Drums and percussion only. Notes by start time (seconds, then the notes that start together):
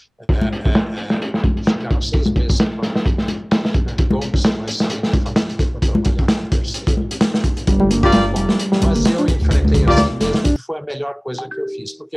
0.29 kick, closed hi-hat
0.41 high conga
0.52 closed hi-hat
0.65 kick
0.75 snare, closed hi-hat
0.97 closed hi-hat
1.10 snare
1.22 closed hi-hat
1.34 snare
1.44 kick, closed hi-hat, high conga
1.57 closed hi-hat
1.67 snare, closed hi-hat
1.80 closed hi-hat
1.91 kick, closed hi-hat
2.13 kick, closed hi-hat
2.26 high conga
2.36 kick, closed hi-hat
2.50 kick
2.60 snare, closed hi-hat
2.83 snare, closed hi-hat
2.96 snare
3.06 kick, closed hi-hat
3.18 snare
3.28 closed hi-hat, high conga
3.51 snare, closed hi-hat
3.65 snare
3.74 kick, closed hi-hat
3.88 closed hi-hat
3.98 kick, closed hi-hat
4.11 high conga
4.21 closed hi-hat
4.34 kick
4.44 snare, closed hi-hat
4.68 closed hi-hat
4.80 snare
4.90 closed hi-hat
5.03 snare
5.13 kick, closed hi-hat, high conga
5.26 closed hi-hat
5.36 snare, closed hi-hat
5.49 closed hi-hat
5.59 kick, closed hi-hat
5.82 kick, closed hi-hat
5.95 high conga
6.05 kick, closed hi-hat
6.19 kick
6.28 snare, closed hi-hat
6.52 kick, closed hi-hat
6.74 closed hi-hat
6.87 kick, closed hi-hat
6.97 high conga
7.11 closed hi-hat
7.21 snare, closed hi-hat
7.34 snare
7.44 kick, closed hi-hat
7.57 closed hi-hat
7.67 kick, closed hi-hat
7.80 high conga
7.91 closed hi-hat
8.03 kick
8.12 snare, closed hi-hat
8.36 closed hi-hat
8.49 snare
8.59 closed hi-hat
8.72 snare
8.82 kick, closed hi-hat, high conga, low conga
8.95 closed hi-hat
9.05 snare, closed hi-hat
9.18 closed hi-hat
9.28 kick, closed hi-hat
9.51 kick, closed hi-hat
9.64 high conga
9.74 kick, closed hi-hat
9.88 kick
9.98 snare, closed hi-hat
10.21 snare, closed hi-hat
10.34 snare
10.45 kick, closed hi-hat